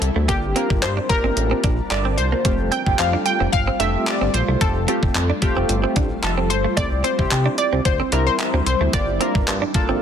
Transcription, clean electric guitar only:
0.02 muted clean electric guitar stroke
0.16 A3
0.29 A#3
0.56 C4
0.70 muted clean electric guitar stroke
0.97 D4
1.10 muted clean electric guitar stroke
1.24 C4
1.37 muted clean electric guitar stroke
1.51 C4
1.64 D4
2.05 C4
2.18 muted clean electric guitar stroke
2.32 A#3
2.45 A3
2.72 C4
2.86 muted clean electric guitar stroke
3.13 D4
3.26 muted clean electric guitar stroke
3.40 C4
3.53 muted clean electric guitar stroke
3.67 C4
3.80 D4
4.21 C4
4.34 muted clean electric guitar stroke
4.48 A3
4.61 A3
4.88 C4
5.03 muted clean electric guitar stroke
5.30 D4
5.42 muted clean electric guitar stroke
5.57 C4
5.69 muted clean electric guitar stroke
5.84 C4
5.96 D4
6.38 C4
6.50 muted clean electric guitar stroke
6.64 A3
6.77 A3
7.04 C4
7.19 muted clean electric guitar stroke
7.46 D4
7.58 muted clean electric guitar stroke
7.73 C4
7.85 muted clean electric guitar stroke
8.00 C4
8.12 D4
8.54 C4
8.67 muted clean electric guitar stroke
8.81 A3
8.93 A#3
9.21 C4
9.35 muted clean electric guitar stroke
9.62 D4
9.75 muted clean electric guitar stroke
9.89 C4

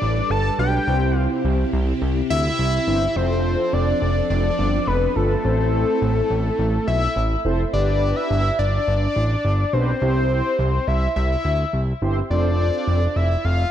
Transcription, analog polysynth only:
0.59 B3 D4 G4 B4
0.87 C4 E4 G4 C5
2.88 C4 E4 G4 C5
3.16 C4 F4 A4 C5
5.16 C4 F4 A4 B4
5.45 C4 E4 A4 C5
7.45 C4 E4 A4 C5
7.73 B3 D4 G4 B4
9.73 B3 D4 G4 B4
10.02 C4 E4 G4 C5
12.02 C4 E4 G4 C5
12.30 C4 F4 A4 C5

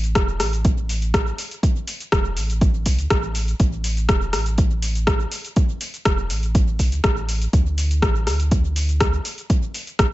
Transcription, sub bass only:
Already playing: A1
0.16 E1
0.40 A1
2.12 E1
2.37 A1
2.86 C2
2.99 D2
3.11 A1
3.60 A1
4.09 E1
4.33 A1
6.06 E1
6.30 A1
6.79 C2
6.92 D2
7.04 A1
7.53 D2
8.02 A1
8.27 D2
9.99 A1

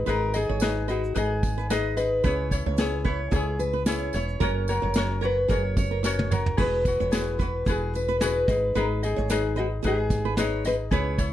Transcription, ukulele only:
0.07 D#4 G#4 B4 D#5
0.34 D#4 G#4 D#5
0.61 D#4 G#4 B4 D#5
0.88 D#4 G#4 D#5
1.15 D#4 G#4 B4 D#5
1.70 D#4 G#4 B4 D#5
1.97 D#4 G#4 D#5
2.25 C#4 E4 G#4 C#5
2.52 C#4 E4 C#5
2.79 C#4 E4 G#4 C#5
3.06 C#4 E4 C#5
3.33 C#4 E4 G#4 C#5
3.87 C#4 E4 G#4 C#5
4.14 C#4 E4 C#5
4.41 C#4 F#4 A#4 C#5
4.69 C#4 F#4 C#5
4.96 C#4 F#4 A#4 C#5
5.22 C#4 F#4 C#5
5.49 C#4 F#4 A#4 C#5
6.04 C#4 F#4 A#4 C#5
6.31 C#4 F#4 C#5
6.57 E4 F#4 G#4 B4
6.85 E4 F#4 B4
7.12 E4 F#4 G#4 B4
7.40 E4 F#4 B4
7.67 E4 F#4 G#4 B4
8.21 E4 F#4 G#4 B4
8.48 D#4 G#4 D#5
8.75 D#4 G#4 B4 D#5
9.03 D#4 G#4 D#5
9.30 D#4 G#4 B4 D#5
9.57 D#4 G#4 D#5
9.84 D#4 G#4 B4 D#5
10.38 D#4 G#4 B4 D#5
10.65 D#4 G#4 D#5
10.91 C#4 E4 G#4 C#5
11.19 C#4 E4 C#5

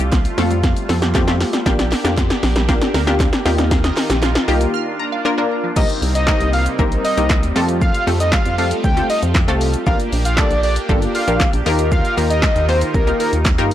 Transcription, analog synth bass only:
0.00 C2
0.38 F2
0.89 F2
1.66 A#1
2.05 F2
2.43 A#1
2.94 D2
3.46 D#2
4.10 A#1
4.48 C2
5.76 C2
6.02 C2
6.40 C2
6.79 A#1
7.17 C2
7.43 D#2
7.56 F2
8.07 F2
8.46 F2
8.84 D2
9.23 F2
9.48 C2
9.87 A#1
10.12 A#1
10.51 A#1
10.89 G1
11.28 A#1
11.53 A#1
11.66 D#2
12.17 D#2
12.56 D#2
12.94 C2
13.33 D#2
13.58 G2

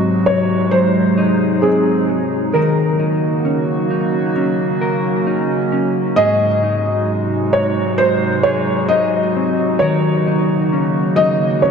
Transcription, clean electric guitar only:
Already playing: G#2 F#3 C4 D#4
0.72 F#3
1.18 D#4
1.63 C4
2.09 F#3
2.54 D#3 A#4
2.99 D#4
3.45 C#4
3.91 D#4
4.36 C#4
4.81 A#4
5.27 D#4
5.72 C#4
6.17 G#2 G#4
6.63 D#4
7.54 D#4
8.45 G#4
8.91 D#4
9.36 C4
9.82 D#3 A#4
10.27 D#4
10.73 C#4
11.18 D#4
11.64 C#4

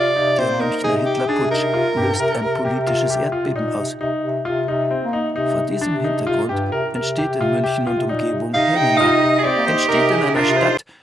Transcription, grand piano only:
0.16 D#4
0.38 C4
0.61 D#4
0.84 D#4
1.29 D4
1.51 D#4
1.74 F4
1.97 G4
2.20 A#4
2.42 A#4
2.65 G4
2.87 F4
3.10 G4
3.32 F4
3.56 D#4
4.01 D#4
4.45 F4
4.68 D#4
4.91 C4
5.13 D#4
5.36 D#4
5.81 D4
6.04 D#4
6.27 F4
6.49 G4
6.72 A#4
6.95 A#4
7.18 G4
7.41 F4
7.64 G4
7.87 F4
8.09 D#4
8.54 D#4
9.00 F4
9.23 D#4
9.45 C4
9.67 D#4
9.91 D#4
10.36 D4
10.59 D#4

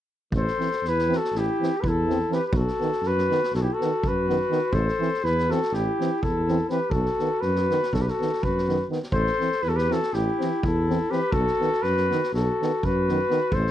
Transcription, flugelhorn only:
0.37 C5
0.88 B4
1.17 A4
1.38 G4
1.81 B4
1.88 A4
2.33 B4
2.46 B4
2.57 A4
3.07 B4
3.55 A4
3.62 G4
3.73 A4
4.08 B4
4.72 C5
5.25 B4
5.51 A4
5.74 G4
6.23 A4
6.70 B4
6.90 A4
7.41 B4
7.93 A4
8.01 B4
8.10 A4
8.43 B4
9.13 C5
9.63 B4
9.69 A4
9.76 B4
9.92 A4
10.14 G4
10.65 A4
11.11 B4
11.32 A4
11.82 B4
12.34 A4
12.85 B4
13.54 C5

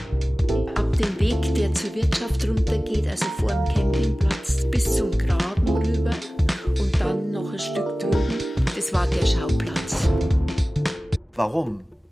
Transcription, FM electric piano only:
Already playing: D4 E4 G4 A#4
0.49 B3 E4 G4 A4
0.55 C4
1.30 C4 E4 F4 A4
2.67 A#3 D4 F4 A4
3.22 A#5
3.50 F5
3.75 D4 E4 G4 A#4
4.85 B3 E4 G4 A4
4.92 C4
5.66 C4 E4 F4 G#4
5.75 A4
7.03 D3 A#3 D4 F4 A4
7.59 G4 E5
7.76 F4 D5
7.86 D4 A#4
8.03 A#3 G4
8.12 D4 E4 G4 A#4
9.22 C4 E4 G4 A4
10.03 C4 E4 F4 A4

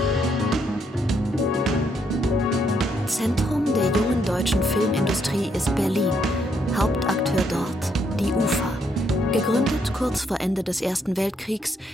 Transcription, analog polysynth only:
Already playing: A#3 F#4 G#4 C#5
1.38 A#3 F#4 G#4 C#5
2.23 A#3 F#4 G#4 B4
2.31 C#5
3.66 A#3 F#4 G#4 C#5
4.52 B3 D#4 F#4 C#5
5.95 B3 D#4 F#4 C#5
6.80 B3 D#4 F#4 C#5
8.23 B3 D#4 F#4 C#5
9.09 A#3 F#4 G#4 C#5

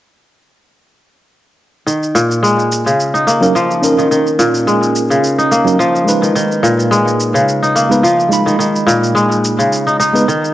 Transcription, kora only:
1.86 D#3
2.15 A#2
2.43 G#3
2.86 C#3
3.14 D#4
3.27 A#3
3.55 F3
3.98 D#3
4.11 D#3
4.39 A#2
4.67 G#3
5.10 C#3
5.38 D#4
5.51 A#3
5.79 F3
6.22 D#3
6.35 D#3
6.63 A#2
6.91 G#3
7.34 C#3
7.63 D#4
7.75 A#3
8.03 F3
8.46 D#3
8.59 D#3
8.87 A#2
9.15 G#3
9.59 C#3
9.87 D#4
10.00 D#4
10.28 D#3

